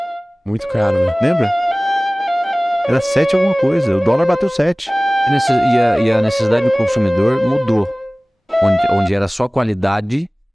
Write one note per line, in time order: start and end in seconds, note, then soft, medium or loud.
0.60 0.71 C#5 soft
0.70 1.09 C5 medium
1.08 1.45 E5 medium
1.43 1.72 F5 medium
1.71 2.20 G5 medium
2.20 2.29 G5 medium
2.28 2.45 F5 medium
2.45 2.54 G5 medium
2.53 2.86 F5 medium
2.85 2.93 C#5 medium
2.91 3.00 C5 medium
2.99 3.60 C#5 medium
3.59 3.70 C5 medium
3.69 3.77 C#5 medium
3.76 3.85 C5 medium
3.83 3.93 C#5 medium
3.91 4.03 C5 medium
4.01 4.10 C#5 medium
4.09 4.46 C5 medium
4.88 5.49 G5 medium
5.47 5.99 F5 medium
5.98 6.14 C#5 medium
6.13 6.23 C5 medium
6.25 6.41 C#5 medium
6.25 6.30 E5 medium
6.39 6.52 C5 medium
6.51 6.59 A#4 medium
6.57 6.63 C#5 medium
6.61 6.75 C5 medium
6.73 6.89 C#5 medium
6.88 7.99 C5 medium
8.50 8.80 E5 medium
8.79 9.09 F5 medium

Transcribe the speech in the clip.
Muito caro, né? Lembra? Era 7 alguma coisa. O dólar bateu 7. E a, e a necessidade do consumidor mudou. Onde, onde era só qualidade